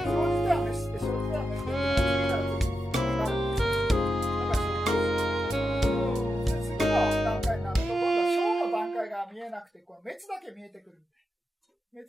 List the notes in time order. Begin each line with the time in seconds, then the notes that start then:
0.05 G#1 G#2 C#4 E4 F4 G#4 C#5 F5 G#5
0.12 F4
1.00 G#1 G#2 G#3 C4 D#4 F#4 C5 D#5 C6
1.65 F1 C#4
1.97 F#1 A#3 C#4 F4 F#4 C#5 F5 A#5 C#6, kick, closed hi-hat
2.29 closed hi-hat
2.61 kick, closed hi-hat
2.93 C2 C3 A#3 C#4 E4 G4 C5 E5 A#5 C6, cross-stick, closed hi-hat
3.25 G4, closed hi-hat
3.57 G1 A#4, kick, closed hi-hat
3.89 F1 G#3 C4 D#4 F4 G#4 C5 D#5 F5 G#5, kick, closed hi-hat
4.22 closed hi-hat
4.54 G#4, kick, closed hi-hat
4.86 G#3 C4 D#4 F4 G#4 A#4, cross-stick, closed hi-hat
4.93 A#4
5.18 cross-stick, closed hi-hat
5.50 G#1 C#4, closed hi-hat
5.82 A#1 A#2 G#3 A#3 C#4 F4 A#4 C#5 A#5, kick, closed hi-hat
6.16 closed hi-hat
6.47 kick, closed hi-hat
6.79 G#1 G#2 G#3 C#4 D#4 F#4 A#4 F#5, cross-stick, closed hi-hat
7.11 closed hi-hat
7.43 F#1, kick, closed hi-hat
7.75 F4, kick, crash